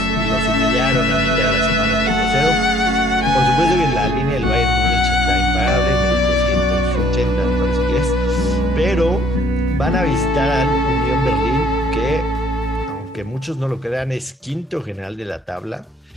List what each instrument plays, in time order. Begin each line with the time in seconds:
Already playing: sub bass F#1, felt piano F#2, cello A3, viola A4, violin E5
0.16 felt piano C#3
0.53 felt piano C#4
0.92 felt piano C#3, viola B4
1.30 felt piano A3
1.70 felt piano C#3
2.07 felt piano F#2, viola A4, violin F#5
2.46 felt piano A3, viola G#4
2.86 felt piano C#4, viola F#4
3.23 felt piano C#3, viola B4, violin G#5
3.64 felt piano A3, viola A4
4.04 felt piano C#3, viola G#4
4.43 felt piano B1, sub bass B1, cello F#3, viola F#4, violin F#5
4.84 felt piano F#2, viola E4
5.25 viola D4, felt piano D4
5.66 felt piano F#2, viola F#4, violin D5
6.10 felt piano B3, viola E4
6.53 felt piano F#2, viola F#4
6.96 felt piano B1, viola D4, violin B4
7.42 felt piano B3
7.89 felt piano D4
8.36 felt piano F#2, cello G#3
8.84 cello F#3, felt piano B3
9.35 felt piano F#2, cello B3
9.85 felt piano A1, sub bass A1, cello C#4, viola A4, violin A4
9.93 felt piano A2
10.00 felt piano C#4
10.07 felt piano E4
10.14 felt piano A4
10.21 felt piano E5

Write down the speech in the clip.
Y los humillaron a mitad de la semana 5-0. Por supuesto que la línea del Bayern Múnich está impagable, menos 280 me parece que es. Pero van a visitar al Unión Berlín, que aunque muchos no lo crean, es quinto general de la tabla